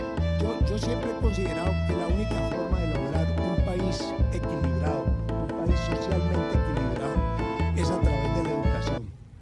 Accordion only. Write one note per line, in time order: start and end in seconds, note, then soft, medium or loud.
0.00 0.14 A3 soft
0.00 0.14 C4 soft
0.00 0.14 E4 medium
0.00 0.15 A4 medium
0.42 0.58 A3 medium
0.42 0.58 C4 medium
0.42 0.58 E4 medium
0.42 0.58 A4 medium
0.82 0.98 A3 medium
0.82 0.99 C4 medium
0.82 0.99 E4 soft
0.82 0.99 A4 medium
1.01 1.18 A3 medium
1.01 1.18 C4 medium
1.01 1.18 E4 medium
1.01 1.19 A4 medium
1.44 1.61 A3 medium
1.44 1.62 C4 medium
1.44 1.62 E4 medium
1.44 1.62 A4 medium
1.89 2.05 A3 medium
1.89 2.06 C4 medium
1.89 2.06 E4 medium
1.89 2.06 A4 medium
2.30 2.47 A3 medium
2.30 2.47 C4 medium
2.30 2.47 E4 medium
2.30 2.48 A4 medium
2.50 2.66 A3 medium
2.50 2.67 C4 medium
2.50 2.67 E4 medium
2.50 2.67 A4 medium
2.92 3.09 A3 medium
2.92 3.10 C#4 medium
2.92 3.10 E4 medium
2.92 3.10 G4 medium
3.36 3.53 A3 medium
3.36 3.53 C#4 medium
3.36 3.53 E4 medium
3.36 3.54 G4 medium
3.77 3.94 A3 medium
3.77 3.95 C#4 medium
3.77 3.95 E4 medium
3.77 3.95 G4 medium
3.99 4.15 A3 medium
3.99 4.16 C#4 soft
3.99 4.16 E4 medium
3.99 4.16 G4 medium
4.41 4.58 A3 medium
4.41 4.58 C4 medium
4.41 4.59 E4 medium
4.41 4.59 A4 medium
4.84 5.01 A3 medium
4.84 5.02 C4 medium
4.84 5.02 E4 medium
4.84 5.02 A4 medium
5.27 5.44 A3 medium
5.27 5.44 C4 medium
5.27 5.44 E4 medium
5.27 5.44 A4 medium
5.48 5.64 A3 medium
5.48 5.64 C4 medium
5.48 5.64 E4 medium
5.48 5.65 A4 medium
5.90 6.07 A3 medium
5.90 6.08 C4 medium
5.90 6.08 E4 medium
5.90 6.08 A4 medium
6.33 6.50 A3 medium
6.33 6.51 C4 medium
6.33 6.51 E4 medium
6.33 6.51 A4 medium
6.76 6.92 A3 medium
6.76 6.93 C4 medium
6.76 6.93 E4 medium
6.76 6.93 A4 medium
6.97 7.13 A3 medium
6.97 7.13 C4 medium
6.97 7.14 E4 medium
6.97 7.14 A4 medium
7.39 7.56 A3 medium
7.39 7.56 C4 soft
7.39 7.56 E4 medium
7.39 7.57 A4 medium
7.83 7.99 A3 medium
7.83 8.00 C4 medium
7.83 8.00 E4 medium
7.83 8.00 A4 medium
8.26 8.41 A3 medium
8.26 8.42 C4 medium
8.26 8.42 E4 medium
8.26 8.42 A4 medium
8.46 8.62 A3 medium
8.46 8.62 C4 medium
8.46 8.63 E4 medium
8.46 8.63 A4 medium
8.88 8.98 A3 medium
8.88 8.98 C#4 medium
8.88 8.98 E4 medium
8.88 8.98 G4 medium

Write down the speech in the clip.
yo, yo siempre he considerado que la única forma de lograr un país equilibrado, un país socialmente equilibrado, es a través de la educación.